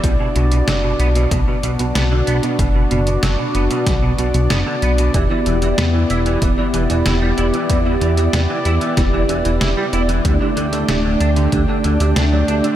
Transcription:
0.04 analog synth bass B1, clean electric guitar B2, analog synth pad B3 D4 F#4 D5, kick, closed hi-hat
0.20 clean electric guitar B2
0.36 analog synth bass B1, clean electric guitar B2, closed hi-hat
0.52 clean electric guitar B2, closed hi-hat
0.67 analog synth bass F#1, clean electric guitar F#3, snare, closed hi-hat
0.84 clean electric guitar B2
0.99 analog synth bass B1, clean electric guitar B3, closed hi-hat
1.15 clean electric guitar B2, closed hi-hat
1.31 analog synth bass B1, clean electric guitar B2, kick, closed hi-hat
1.47 clean electric guitar B2
1.63 analog synth bass B1, clean electric guitar B2, closed hi-hat
1.79 analog synth bass B1, clean electric guitar B2, closed hi-hat
1.95 analog synth bass B1, clean electric guitar B3, snare, closed hi-hat
2.11 clean electric guitar D3
2.27 analog synth bass B1, clean electric guitar B3, closed hi-hat
2.43 clean electric guitar B2, closed hi-hat
2.59 analog synth bass F#1, clean electric guitar B2, kick, closed hi-hat
2.75 clean electric guitar B2
2.91 analog synth bass F#1, clean electric guitar B2, closed hi-hat
3.07 clean electric guitar B2, closed hi-hat
3.23 analog synth bass F#1, clean electric guitar F#3, snare, closed hi-hat
3.39 clean electric guitar B2
3.55 analog synth bass F#1, clean electric guitar B3, closed hi-hat
3.71 clean electric guitar B2, closed hi-hat
3.87 analog synth bass B1, clean electric guitar B2, kick, snare, closed hi-hat
4.03 clean electric guitar B2
4.18 analog synth bass B1, clean electric guitar B2, closed hi-hat
4.34 analog synth bass B1, clean electric guitar B2, closed hi-hat
4.50 analog synth bass F#1, clean electric guitar B3, snare, closed hi-hat
4.66 clean electric guitar D3
4.82 analog synth bass B1, clean electric guitar B3, closed hi-hat
4.98 clean electric guitar B2, closed hi-hat
5.14 analog synth bass E1, clean electric guitar E3, tine electric piano B3 E4 G4 D5, analog synth pad E4 G4, kick, closed hi-hat
5.30 clean electric guitar E3, tine electric piano B3 E4 G4 D5
5.46 analog synth bass E1, clean electric guitar E3, closed hi-hat
5.62 clean electric guitar E3, tine electric piano B3 E4 G4 D5, closed hi-hat
5.78 analog synth bass E2, clean electric guitar B3, tine electric piano B3 E4 G4 D5, snare, closed hi-hat
5.94 clean electric guitar E3
6.10 analog synth bass E1, tine electric piano B3 E4 G4 D5, clean electric guitar E4, closed hi-hat
6.26 clean electric guitar E3, closed hi-hat
6.42 analog synth bass E1, clean electric guitar E3, tine electric piano B3 E4 G4 D5, kick, closed hi-hat
6.58 clean electric guitar E3, tine electric piano B3 E4 G4 D5
6.74 analog synth bass E1, clean electric guitar E3, closed hi-hat
6.90 analog synth bass E1, clean electric guitar E3, tine electric piano B3 E4 G4 D5, closed hi-hat
7.06 analog synth bass E1, clean electric guitar E4, snare, closed hi-hat
7.22 clean electric guitar G3, tine electric piano B3 E4 G4 D5
7.38 analog synth bass E1, tine electric piano B3 E4 G4 D5, clean electric guitar E4, closed hi-hat
7.54 clean electric guitar E3, closed hi-hat
7.70 analog synth bass E2, clean electric guitar E3, tine electric piano B3 E4 G4 D5, kick, closed hi-hat
7.86 clean electric guitar E3, tine electric piano B3 E4 G4 D5
8.01 analog synth bass E2, clean electric guitar E3, closed hi-hat
8.17 clean electric guitar E3, tine electric piano B3 E4 G4 D5, closed hi-hat
8.33 analog synth bass E2, clean electric guitar B3, tine electric piano B3 E4 G4 D5, snare, closed hi-hat
8.49 clean electric guitar E3
8.65 analog synth bass E2, tine electric piano B3 E4 G4 D5, clean electric guitar E4, closed hi-hat
8.81 clean electric guitar E3, closed hi-hat
8.97 analog synth bass E1, clean electric guitar E3, tine electric piano B3 E4 G4 D5, kick, snare, closed hi-hat
9.13 clean electric guitar E3, tine electric piano B3 E4 G4 D5
9.29 analog synth bass E1, clean electric guitar E3, closed hi-hat
9.45 analog synth bass E1, clean electric guitar E3, tine electric piano B3 E4 G4 D5, closed hi-hat
9.61 analog synth bass E1, clean electric guitar E4, snare, closed hi-hat
9.77 clean electric guitar G3, tine electric piano B3 E4 G4 D5
9.93 analog synth bass E1, tine electric piano B3 E4 G4 D5, clean electric guitar E4, closed hi-hat
10.09 clean electric guitar E3, closed hi-hat
10.25 analog synth bass D2, clean electric guitar D3, analog synth pad A3 D4 G5, tine electric piano A3 D4 G4 D5, kick, closed hi-hat
10.41 clean electric guitar D3, tine electric piano A3 D4 G4 D5
10.57 analog synth bass D2, clean electric guitar D3, closed hi-hat
10.72 clean electric guitar D3, tine electric piano A3 D4 G4 D5, closed hi-hat
10.88 analog synth bass D1, clean electric guitar A3, tine electric piano A3 D4 G4 D5, snare, closed hi-hat
11.05 clean electric guitar D3
11.20 analog synth bass D2, tine electric piano A3 D4 G4 D5, clean electric guitar D4, closed hi-hat
11.36 clean electric guitar D3, closed hi-hat
11.52 analog synth bass D2, clean electric guitar D3, tine electric piano A3 D4 G4 D5, kick, closed hi-hat
11.68 clean electric guitar D3, tine electric piano A3 D4 G4 D5
11.84 analog synth bass D2, clean electric guitar D3, closed hi-hat
12.00 analog synth bass D2, clean electric guitar D3, tine electric piano A3 D4 G4 D5, closed hi-hat
12.16 analog synth bass D2, clean electric guitar D4, snare, closed hi-hat
12.32 clean electric guitar F#3, tine electric piano A3 D4 G4 D5
12.48 analog synth bass D2, tine electric piano A3 D4 G4 D5, clean electric guitar D4, closed hi-hat
12.64 clean electric guitar D3, closed hi-hat

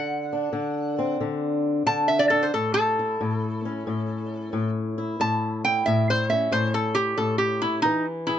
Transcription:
Already playing: steel-string acoustic guitar D3, resonator guitar played with a steel bar F#5
0.33 steel-string acoustic guitar D4
0.53 steel-string acoustic guitar D3
0.99 steel-string acoustic guitar C4
1.21 steel-string acoustic guitar D3
1.86 steel-string acoustic guitar D3, resonator guitar played with a steel bar A5
2.08 resonator guitar played with a steel bar E5
2.19 resonator guitar played with a steel bar D5
2.30 steel-string acoustic guitar D4, resonator guitar played with a steel bar A4
2.43 resonator guitar played with a steel bar C5
2.54 steel-string acoustic guitar A2, resonator guitar played with a steel bar A4
2.74 resonator guitar played with a steel bar A4
2.99 steel-string acoustic guitar E4
3.21 steel-string acoustic guitar A2
3.65 steel-string acoustic guitar C#4
3.87 steel-string acoustic guitar A2
4.53 steel-string acoustic guitar A2
4.98 steel-string acoustic guitar E4
5.20 steel-string acoustic guitar A2, resonator guitar played with a steel bar A5
5.65 steel-string acoustic guitar E4, resonator guitar played with a steel bar G5
5.86 steel-string acoustic guitar A2, resonator guitar played with a steel bar E5
6.10 resonator guitar played with a steel bar C5
6.30 steel-string acoustic guitar C#4, resonator guitar played with a steel bar E5
6.52 steel-string acoustic guitar A2, resonator guitar played with a steel bar C5
6.74 resonator guitar played with a steel bar A4
6.95 resonator guitar played with a steel bar G4
7.18 steel-string acoustic guitar A2, resonator guitar played with a steel bar A4
7.38 resonator guitar played with a steel bar G4
7.62 resonator guitar played with a steel bar E4, steel-string acoustic guitar E4
7.82 steel-string acoustic guitar E3, resonator guitar played with a steel bar D#4
8.27 resonator guitar played with a steel bar E4, steel-string acoustic guitar G#4

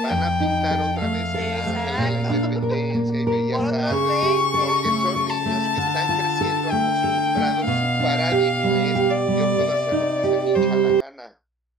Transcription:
Already playing: nylon-string guitar A#3, violin A5
0.09 nylon-string guitar F2, violin G5
0.40 nylon-string guitar D#4
0.71 nylon-string guitar A4
1.01 nylon-string guitar A3, violin F5
1.34 nylon-string guitar A4
1.66 nylon-string guitar A3
1.98 nylon-string guitar A#2
2.30 nylon-string guitar D4
2.62 nylon-string guitar A#4
2.94 nylon-string guitar A#3
3.27 nylon-string guitar A#4
3.59 nylon-string guitar A#3
3.90 nylon-string guitar C#3, violin C#6
4.22 nylon-string guitar G4
4.54 nylon-string guitar A4
4.85 nylon-string guitar A3
5.16 nylon-string guitar A4
5.30 violin A5
5.46 nylon-string guitar A3
5.77 nylon-string guitar D3
6.09 nylon-string guitar F4
6.41 nylon-string guitar A4
6.71 nylon-string guitar A3, violin G5
7.04 nylon-string guitar A4
7.36 nylon-string guitar A3
7.65 nylon-string guitar B2, violin F5
7.99 nylon-string guitar D4
8.32 nylon-string guitar G4
8.63 nylon-string guitar G3
8.95 nylon-string guitar G4
9.10 violin D5
9.27 nylon-string guitar G3
9.59 nylon-string guitar C3
9.92 nylon-string guitar D#4
10.24 nylon-string guitar G4
10.55 nylon-string guitar G3, violin C5
10.89 nylon-string guitar G4

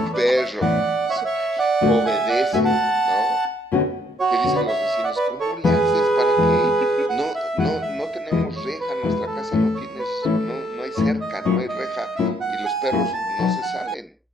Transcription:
Already playing: bandoneon A4 C#5
0.13 bandoneon B4 D5
0.36 bandoneon C#5 E5
0.61 nylon-string guitar A2 E3 B3 C#4 E4, bandoneon D5 F#5
1.10 bandoneon C#5 E5
1.17 bandoneon F#5
1.25 bandoneon C#5 E5
1.59 bandoneon D5 F#5
1.81 nylon-string guitar A2 D3 A3 B3 F#4
2.06 bandoneon E5 G#5
2.29 bandoneon D5 F#5
2.53 nylon-string guitar A2 D3 A3 B3 F#4, bandoneon E5 G#5
2.65 bandoneon F#5 A5
3.72 nylon-string guitar B2 D3 B3 C#4 F#4
4.20 bandoneon F#4 C#5
4.44 nylon-string guitar B2 D3 B3 C#4 F#4
4.55 bandoneon B4 D5
4.67 bandoneon C#5 E5
5.04 bandoneon D5 F#5
5.16 bandoneon B4 D5
5.40 bandoneon A4 C#5
5.64 nylon-string guitar E2 B2 E3 G#3 B3 E4, bandoneon G#4 B4
6.37 nylon-string guitar E2 B2 E3 G#3 B3 E4
7.10 bandoneon F#5
7.35 bandoneon E5
7.57 nylon-string guitar E2 B2 E3 G#3 B3 E4, bandoneon F#5
7.82 bandoneon E5
8.30 nylon-string guitar E2 B2 E3 G#3 B3 E4, bandoneon D#5
8.56 bandoneon C#5
8.81 bandoneon B4
9.03 nylon-string guitar E2 B2 E3 G#3 B3 E4
9.27 bandoneon A4
9.52 nylon-string guitar A2 E3 A3 C#4 E4
9.75 bandoneon C#5
9.99 bandoneon B4
10.22 nylon-string guitar A2 E3 A3 C#4 E4, bandoneon A4
10.95 nylon-string guitar A2 E3 A3 C#4 E4, bandoneon C#5
11.21 bandoneon D#5
11.45 nylon-string guitar A#2 F#3 A#3 C#4 E4, bandoneon C#5
11.69 bandoneon D#5
12.16 nylon-string guitar A#2 F#3 A#3 C#4 E4, bandoneon E5
12.41 bandoneon F#5
12.66 bandoneon G#5
12.91 nylon-string guitar A#2 F#3 A#3 C#4 E4
13.14 bandoneon A5
13.39 nylon-string guitar B2 F#3 B3 D#4 F#4
13.62 bandoneon F#5
13.87 bandoneon G#5

